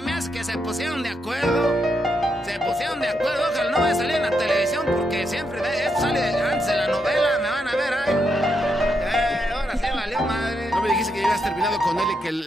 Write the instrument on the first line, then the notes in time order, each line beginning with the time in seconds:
grand piano
Already playing: C5
0.06 F2
0.54 A3 C4 F4
1.43 A#1 F3 D4 F4 A#4
1.63 D5
1.83 D#5
2.05 F5
2.23 G5
2.61 F5
3.01 D#5
3.20 C5
3.39 D5
3.58 D#5
3.75 F1 F3 A3 F4 F5
4.13 D#5
4.32 C5
4.49 D5
4.87 F1 F3 A3 F4 C5
5.60 D5
5.74 D#5
5.86 F5
5.95 A#1 D3 A#3 A5
5.99 F4 G5
6.11 F5
6.22 D#5
6.33 D5
6.52 F5
6.69 D#5
6.88 C5
7.04 D5
7.14 C5 D5
7.73 C5
8.07 G1 D3 A#3 G4 D5
8.26 D#5
8.43 F5
8.63 D5
8.80 D#5
9.14 F5
9.83 G5
10.15 G5 A5
10.19 D#2 D#3 C4 G4
10.72 A#5
10.89 A5
11.24 A#5
11.43 G5
11.60 A5
11.80 A#5
11.99 C6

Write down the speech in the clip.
me hace que se pusieron de acuerdo. Se pusieron de acuerdo, ojalá no vaya a salir en la televisión porque siempre ve- esto sale antes de la novela, me van a ver ahí. Eh, ahora sí valió madre. No me dijiste que ya habías terminado con él y que el